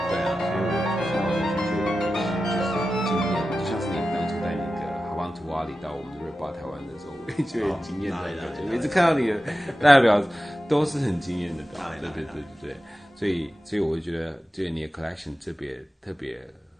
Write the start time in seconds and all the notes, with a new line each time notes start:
Already playing: A#1 F2 F3 C#5
0.09 F4 C6
0.25 C#5 A#5
0.39 A#1 G3 C#5 F5
0.55 A#2
0.69 G4 G5
0.84 C#5 A#5
0.98 C2 E3 C5 G#5
1.14 G2 G5
1.28 E4 G#5
1.43 C5 A#5
1.55 G#2 F3 C5 C6
1.72 G#3
1.86 F4 C#6
2.00 C5 F6
2.14 A#1 G3 A#4 D#6
2.30 F2
2.45 F4 G6
2.60 C#5 F6
2.73 B1 G3 A4 D6
2.91 B2 E6
3.06 F4 D6
3.20 D5 C6
3.34 C2 E3 G4 A#5
3.50 G2 G5
3.64 G3 E4 G#5
3.81 C5 G5
3.94 F2 G#3 G#4 F5
4.12 C3
4.27 F4
4.41 C5
4.59 F5
4.72 G#5
4.87 F5
5.04 G#4
5.18 F2 F4
5.46 G#3 C4 F4 G4
5.75 G#4
6.06 G#3 F4
6.20 A#4
6.33 F2 C5
6.63 A#3 C4 E4
6.78 G#4
6.92 G4 A#4
7.21 A#3 E4
7.36 E4
7.50 F2 F4
7.80 G#3 C4 F4 G4
8.09 G#4
8.41 G#3 F4
8.56 A#4
8.72 F2 C5
9.04 A#3 E4
9.20 A#4
9.36 G4 G#4
9.71 A#3 E4
9.89 G4
10.06 F2 G#3 C4 F4
10.13 F3
10.21 C4
10.28 F4
10.35 G#4
10.41 F5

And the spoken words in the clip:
对啊，所以我看到的时候就就有点被就是。惊艳了，就像是你当初带那个哈邦图瓦里到我们的 Red Bar 台湾的时候，我也觉得惊艳的感觉。每次看到你的代表都是很惊艳的表，对对对对对。所以所以我就觉得，对你的 collection 特别特别